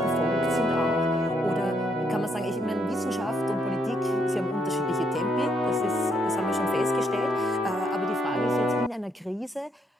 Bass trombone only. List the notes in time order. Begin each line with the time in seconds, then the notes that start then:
Already playing: E2
1.30 B2
2.61 G2
3.26 C3
4.53 D3
4.85 C3
5.17 B2
5.80 A2
6.43 G2
6.75 C3
7.06 B2
7.38 A2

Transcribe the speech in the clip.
befolgt sind auch? Oder kann man sagen, ich meine, Wissenschaft und Politik, sie haben unterschiedliche Tempi, das, ist, das haben wir schon festgestellt. Äh, aber die Frage ist jetzt in einer Krise,